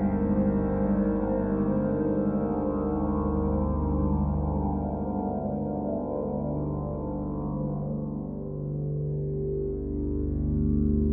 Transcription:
Already playing: G1 D2 G3 G#3 D#4 A#4 C5
7.46 G1 D2 G3
8.76 D4
9.55 G4

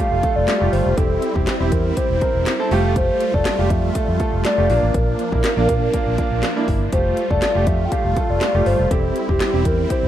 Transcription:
Already playing: G3 A3 F4
0.00 A3 F4 G4 F5
0.12 F1
0.23 A3 F4 A4, kick, closed hi-hat
0.36 F1 D5
0.48 snare, clap, closed hi-hat
0.61 F1 A3 F4 G4
0.72 G1 C5, open hi-hat
0.86 F1
0.97 E1 C4 E4 G4 A4, kick, closed hi-hat
1.22 closed hi-hat
1.35 E1 C4 E4 G4, kick
1.47 snare, clap, closed hi-hat
1.60 E1 C4 E4 G4
1.72 E2 A#4, kick, closed hi-hat
1.97 C4 E4 G4 C5, kick, closed hi-hat
2.10 E1
2.21 C4 E4 A#4, kick, closed hi-hat
2.35 E1
2.46 snare, clap, closed hi-hat
2.59 C4 E4 A4
2.71 F1 G3 A3 F4 G4, open hi-hat
2.96 C5, kick, closed hi-hat
3.21 closed hi-hat
3.34 F1 A3 F4 A4 D5, kick
3.45 snare, clap, closed hi-hat
3.59 F1 A3 F4 G4
3.70 F2 E5, kick, closed hi-hat
3.95 A3 F4 A4, kick, closed hi-hat
4.08 F2
4.20 A3 F4 A4, kick, closed hi-hat
4.33 F1
4.45 D5, snare, clap, closed hi-hat
4.58 F1 A3 F4 G4
4.70 A#1 F3 A#3 D4 F4, open hi-hat
4.83 A1
4.94 A#1 A#4, kick, closed hi-hat
5.19 closed hi-hat
5.32 A#1 A#3 D4 E4, kick
5.44 snare, clap, closed hi-hat
5.57 A#1 A#3 D4 F4
5.69 A#2, kick, closed hi-hat
5.93 A#3 D4 F4, kick, closed hi-hat
6.07 A#1
6.18 A#3 D4 F4, kick, closed hi-hat
6.32 A#1
6.43 snare, clap, closed hi-hat
6.56 A#3 D4 E4
6.68 G1, kick, open hi-hat
6.92 F1 G3 A3 F4 G4 C5, kick, closed hi-hat
7.17 closed hi-hat
7.30 F1 A3 F4 A4 D5, kick
7.42 snare, clap, closed hi-hat
7.55 F1 A3 F4 G4
7.67 F2 E5, kick, closed hi-hat
7.85 G5
7.92 A3 F4 G4 F5, kick, closed hi-hat
8.05 F1
8.16 A3 F4 A4, kick, closed hi-hat
8.30 F1 D5
8.41 snare, clap, closed hi-hat
8.54 F1 A3 F4 G4
8.66 G1 C5, open hi-hat
8.79 F1
8.91 E1 C4 E4 G4 A4, kick, closed hi-hat
9.16 closed hi-hat
9.29 E1 C4 E4 G4, kick
9.40 snare, clap, closed hi-hat
9.53 E1 C4 E4 G4
9.65 E2 A#4, kick, closed hi-hat
9.90 C4 E4 G4 C5, kick, closed hi-hat
10.03 E1

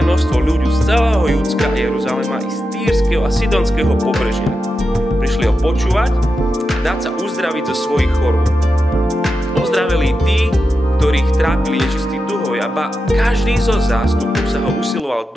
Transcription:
Already playing: A3 C4 D4 F4 A4 F5 C6 D6
0.00 D2 D#4, high conga
0.17 shaker
0.30 C2 G3 C4 D5 G5, kick, shaker
0.34 A#3 D#4 A#4
0.49 shaker
0.65 D#4
0.81 low conga, shaker
0.97 shaker
1.13 shaker
1.26 G1 G3 C4 D4 D#4 G4 A#4, high conga
1.42 G3 C4 D4, shaker
1.47 A#3 D#4
1.60 A4, kick, clap, shaker
1.76 shaker
2.08 A#4, shaker
2.23 C5, shaker
2.40 shaker
2.72 shaker
2.84 G1 G3 A#3 D4 A#4 F5 D6, kick, shaker
2.89 F4 A5
3.04 shaker
3.36 low conga, shaker
3.51 A#4, shaker
3.68 shaker
3.82 D2 G3 A#3 D4 F4 A4, high conga
3.97 G3 A#3 D4, shaker
4.02 F4 A5
4.15 C5, kick, clap, shaker
4.32 shaker
4.46 high conga
4.64 shaker
4.78 D1 A#4, shaker
4.95 low conga, shaker
5.11 G1, high conga
5.27 shaker
5.40 A#1 A#3 C4 D4 A4 C5 A5, kick, shaker
5.45 F4 A4
5.59 shaker
5.75 F4
5.90 low conga, shaker
6.06 shaker
6.22 high conga, shaker
6.38 F1 A#3 C4 D4 F4 A4, high conga
6.52 A#3 C4 D4, shaker
6.56 F4 A4
6.70 kick, clap, shaker
6.87 shaker
7.19 shaker
7.34 shaker
7.51 shaker
7.68 A4
7.83 shaker
7.95 D2 A3 C4 D4 C5 F5, kick, shaker
8.00 F4 A4
8.15 shaker
8.46 low conga, shaker
8.62 D5, shaker
8.78 shaker
8.92 A1 A3 C4 D4 F4 A4, high conga
9.06 F3 C4 D4, shaker
9.11 F4 A5
9.25 C5, kick, clap, shaker
9.42 shaker
9.57 A#4, high conga
9.74 shaker
9.89 A1, shaker
10.04 low conga, shaker
10.20 D2 A4, high conga
10.38 shaker
10.50 C2 G3 C4 D4 G4 G5 A#5 D#6, kick, shaker
10.54 D#4 A#4
10.70 shaker
11.01 low conga, shaker
11.16 A#4, shaker
11.33 shaker
11.47 G1 G3 C4 D4 D#4 A#4, high conga
11.61 G3 C4 D4
11.65 D#4 A#4, shaker
11.80 kick, clap, shaker
11.97 shaker
12.29 shaker
12.45 shaker
12.61 shaker
12.93 shaker
13.05 G1 G3 A#3 D4 F5 D6, kick, shaker
13.09 F4 A#4 A5
13.25 shaker
13.56 low conga, shaker
13.72 A4, shaker
13.89 shaker
14.02 D2 G3 A#3 D4 F4 A4, high conga
14.17 G3 A#3 D4, shaker
14.22 F4 A4
14.35 G4, kick, clap, shaker
14.53 shaker
14.68 F4, high conga
14.85 shaker

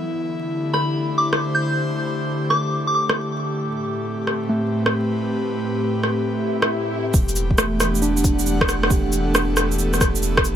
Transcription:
Already playing: E4 A4
0.08 D3
0.23 A3
0.27 G4
0.73 B5, cross-stick
0.97 C5
1.18 D6
1.33 cross-stick
1.55 G6
2.50 D6, cross-stick
2.87 D6
2.95 D6
3.09 cross-stick
3.61 A2
3.82 C4
4.26 B4, cross-stick
4.49 A3
4.86 cross-stick
6.03 cross-stick
6.26 swell
6.62 cross-stick
7.14 E1 E3, kick, shaker
7.24 B3
7.29 cabasa
7.36 cabasa
7.43 D4
7.51 kick
7.58 A3, cross-stick, shaker
7.76 F#5
7.80 cross-stick, cabasa
7.92 A4, shaker
8.02 D4, shaker
8.17 shaker
8.24 kick, cabasa
8.39 shaker
8.46 shaker
8.61 kick, cross-stick
8.69 cross-stick, cabasa
8.83 cross-stick
8.90 G4, kick, shaker
9.13 cabasa
9.35 cross-stick, shaker
9.57 cross-stick, cabasa
9.72 shaker
9.79 shaker
9.94 cross-stick, shaker
10.01 kick, cross-stick, cabasa
10.16 shaker
10.23 cabasa, shaker
10.37 kick, cross-stick
10.45 cabasa

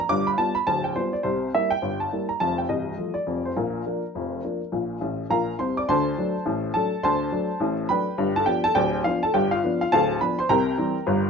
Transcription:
0.00 A#5
0.09 G1 G2 D6
0.27 B5
0.38 G3 B3 F4 A5
0.55 B5
0.67 D1 D2 A5
0.84 G5
0.95 G3 B3 F4 C5
1.13 D5
1.23 C2 C3 C5
1.54 G3 A#3 E4 E5
1.70 G5
1.82 G1 G2
2.00 A5
2.12 G3 A#3 E4
2.29 A#5
2.40 F1 F2 A5
2.58 G5
2.69 C1 C2 D#5
2.97 F3 A3 F4
3.14 D5
3.27 F1 F2
3.45 C5
3.57 A#1 A#2 A#4
3.86 F3 A#3 D4
4.15 F1 F2
4.44 F3 A#3 D4
4.72 A#1 A#2
5.01 A1 A2
5.30 A#1 A#2 A#4 F5 A#5
5.59 C2 C3 C5 C6
5.77 D5 D6
5.89 D2 D3 C5 A5 C6
6.18 F#3 A3 D4
6.46 A1 A2
6.74 F#3 A3 D4 A4 A5
7.03 D2 D3 C5 A5 C6
7.32 F#3 A3 D4
7.60 A1 A2
7.89 F#3 A3 D4 B4 G5 B5
8.18 G1 G2
8.36 A4 A5
8.46 F3 B3 D4 G4 G5
8.64 A4 A5
8.75 D1 D2 G4 D5 G5
9.04 F3 B3 D4 F4 F5
9.23 A4 A5
9.34 G1 G2 G4 G5
9.51 F4 F5
9.63 F3 B3 D4
9.81 F4 F5
9.92 D1 D2 A4 F5 A5
10.21 F3 B3 D4 B4 B5
10.39 C5 C6
10.49 C2 C3 A#4 G5 A#5
10.78 E3 G3 C4
11.06 G1 G2

